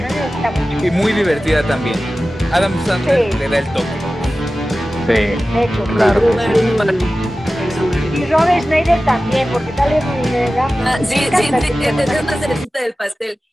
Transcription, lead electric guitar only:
0.12 0.33 B5 loud
0.36 0.45 A5 medium
0.47 0.57 G5 loud
0.61 0.71 A5 medium
0.71 0.80 G5 medium
0.83 0.95 E5 medium
0.95 1.07 G5 medium
1.07 1.15 E5 medium
1.17 1.26 D5 loud
1.30 1.40 E5 medium
1.40 1.49 D5 medium
1.52 1.63 B4 medium
1.63 1.75 D5 medium
1.75 3.07 B4 loud
3.34 3.46 B5 loud
3.46 3.56 A#5 medium
3.56 3.67 A5 loud
3.67 3.80 G5 medium
3.80 3.90 E5 medium
3.92 4.03 D5 loud
4.03 4.13 B4 medium
4.13 4.24 A4 medium
4.25 5.14 B4 loud
7.03 7.13 B5 loud
7.13 7.24 A5 medium
7.25 7.37 A5 medium
7.37 7.47 G5 medium
7.47 7.58 E5 medium
7.59 7.70 D5 loud
7.70 7.82 B4 medium
7.82 7.93 A4 loud
7.93 8.83 G4 loud
9.08 9.19 G5 loud
9.22 9.34 A5 medium
9.34 9.44 G5 loud
9.44 9.56 E5 loud
9.56 9.66 G5 medium
9.67 9.78 A5 medium
9.79 9.89 G5 loud
9.90 10.01 E5 medium
10.01 10.14 G5 medium
10.14 10.25 A5 medium
10.25 10.35 G5 medium
10.35 10.46 E5 loud
10.48 10.59 G5 medium
10.59 10.70 A5 medium
10.70 10.81 G5 medium
10.81 10.92 E5 medium
10.93 11.37 E5 loud

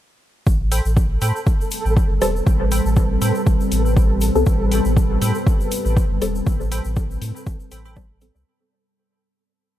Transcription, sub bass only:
0.47 0.81 A1 loud
0.85 1.18 A1 medium
1.22 1.32 A2 medium
1.85 2.04 A1 medium
2.10 2.19 G1 loud
2.22 2.42 E1 medium
2.47 2.80 A1 loud
2.85 3.18 A1 medium
3.21 3.32 A2 medium
3.47 3.57 A1 loud
3.72 4.30 A1 medium
4.35 4.44 C2 medium
4.47 4.80 A1 loud
4.85 5.18 A1 medium
5.22 5.32 A2 medium
5.85 6.04 A1 medium
6.11 6.19 G1 loud
6.22 6.42 E1 medium
6.47 6.80 A1 loud
6.85 7.18 A1 medium
7.21 7.32 A2 medium
7.47 7.57 A1 medium
7.72 8.30 A1 medium
8.35 8.44 C2 medium

